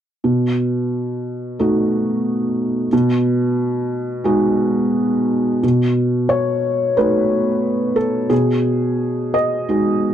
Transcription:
0.24 B2
1.59 A3 D#4 F#4
2.93 B2
4.24 G#3 D#4 F#4
5.63 B2
6.29 C#5
6.97 A3 D#4 F#4 B4
7.96 A4
8.30 B2 G#4
9.34 D#5
9.69 G#3 D#4 F#4

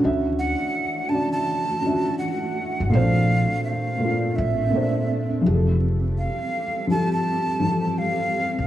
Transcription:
0.00 D2 D3 E3 A3 C#4 E4 F#4
0.05 E5
0.39 F#5
1.09 C#3 D3 F#4 A5
1.14 D5
1.32 A5
1.81 D3 C#4 F4
1.86 E5
1.91 F#4
2.18 F#5
2.80 G1
2.89 A#2 A3 C4 D4 F5
2.93 A#1 C4 C5
3.00 D4
3.64 F5
3.98 A#2 A3
4.02 D4 F4
4.36 A1 E5
4.70 A#2 A3 D4
4.76 C5
5.41 E3 F3 G3 C4 G4 A4
5.46 F1 G#4
5.54 A4
6.18 F5
6.87 F3 E4 G4 A5
6.93 A4
7.13 A5
7.60 E3 F3 G4
7.65 A4
7.98 F5
8.58 G1

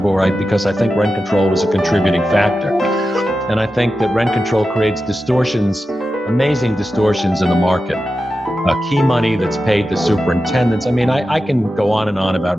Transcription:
Already playing: D2 F#3 D4 A4
0.23 G2 B4
0.77 G3 D4 G4 D5
0.90 E5
1.05 F#5
1.29 G3 D4 G4 E5
1.78 E2 D5
1.92 E5
2.04 D5
2.18 C5
2.30 G3 E4 G4 D5
2.80 G3 E4 G4 C5
3.15 B4
3.27 C2 C5
3.77 A3 E4 G4
4.00 G5
4.27 A3 E4 G4 F#5
4.64 E5
4.76 D2 E5
5.31 A3 D4 F#4 D5
5.88 A3 D4 F#4
6.00 C5
6.14 B4
6.28 A4
6.39 B1 B4
6.93 G3 D4 G4
7.19 G5
7.32 E5
7.46 G3 D4 G4 F#5
7.94 C2 E5
8.06 F#5
8.18 G5
8.30 A5
8.45 E3 E4 A4 B5
8.57 C6
8.71 B5
8.97 E3 E4 A4 A5
9.39 B4
9.44 D2 F#3 D4 A4
9.93 E2 G3 B3 G4
10.18 E5
10.45 D2 D3 C4 A4 F#5
11.01 G2 G5
11.64 D3 B3 G4
12.22 D3 B3 G4

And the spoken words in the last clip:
but right because I think rent control was a contributing factor. And I think that rent control creates distortions, amazing distortions in the market. Uh, key money that's paid to superintendents. I mean, I, I can go on and on about